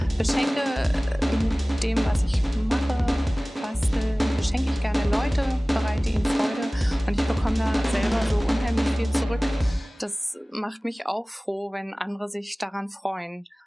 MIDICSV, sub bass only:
0, 0, Header, 1, 2, 480
1, 0, Start_track
1, 0, Key_signature, -5, "minor"
1, 0, Tempo, 372671
1, 1090, Time_signature, 4, 2, 24, 8
1, 15517, End_track
2, 0, Start_track
2, 0, Title_t, "Sub bass"
2, 0, Program_c, 0, 38
2, 0, Note_on_c, 0, 37, 87
2, 349, Note_off_c, 0, 37, 0
2, 978, Note_on_c, 0, 34, 98
2, 1078, Note_off_c, 0, 34, 0
2, 1089, Note_on_c, 0, 34, 98
2, 1459, Note_on_c, 0, 29, 105
2, 1478, Note_off_c, 0, 34, 0
2, 1558, Note_off_c, 0, 29, 0
2, 1569, Note_on_c, 0, 37, 89
2, 2272, Note_off_c, 0, 37, 0
2, 2289, Note_on_c, 0, 34, 88
2, 2752, Note_off_c, 0, 34, 0
2, 2770, Note_on_c, 0, 34, 97
2, 3379, Note_on_c, 0, 29, 102
2, 3399, Note_off_c, 0, 34, 0
2, 3479, Note_off_c, 0, 29, 0
2, 3491, Note_on_c, 0, 37, 88
2, 4193, Note_off_c, 0, 37, 0
2, 4817, Note_on_c, 0, 34, 97
2, 4917, Note_off_c, 0, 34, 0
2, 4930, Note_on_c, 0, 34, 96
2, 5298, Note_on_c, 0, 29, 107
2, 5317, Note_off_c, 0, 34, 0
2, 5398, Note_off_c, 0, 29, 0
2, 5406, Note_on_c, 0, 37, 89
2, 6110, Note_off_c, 0, 37, 0
2, 6129, Note_on_c, 0, 34, 87
2, 6591, Note_off_c, 0, 34, 0
2, 6610, Note_on_c, 0, 34, 96
2, 7220, Note_on_c, 0, 29, 102
2, 7239, Note_off_c, 0, 34, 0
2, 7319, Note_off_c, 0, 29, 0
2, 7330, Note_on_c, 0, 37, 89
2, 8032, Note_off_c, 0, 37, 0
2, 8659, Note_on_c, 0, 34, 97
2, 8759, Note_off_c, 0, 34, 0
2, 8771, Note_on_c, 0, 34, 99
2, 9140, Note_on_c, 0, 29, 104
2, 9159, Note_off_c, 0, 34, 0
2, 9239, Note_off_c, 0, 29, 0
2, 9249, Note_on_c, 0, 37, 93
2, 9952, Note_off_c, 0, 37, 0
2, 9972, Note_on_c, 0, 34, 87
2, 10433, Note_off_c, 0, 34, 0
2, 10452, Note_on_c, 0, 34, 98
2, 11063, Note_on_c, 0, 29, 107
2, 11082, Note_off_c, 0, 34, 0
2, 11161, Note_off_c, 0, 29, 0
2, 11173, Note_on_c, 0, 37, 95
2, 11891, Note_on_c, 0, 32, 85
2, 11910, Note_off_c, 0, 37, 0
2, 12365, Note_off_c, 0, 32, 0
2, 12372, Note_on_c, 0, 34, 99
2, 12594, Note_off_c, 0, 34, 0
2, 15517, End_track
0, 0, End_of_file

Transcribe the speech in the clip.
beschenke äh, mit dem, was ich mache, bastel, beschenke ich gerne Leute, bereite ihnen Freude und ich bekomme da selber so unheimlich viel zurück. Das macht mich auch froh, wenn andere sich daran freuen.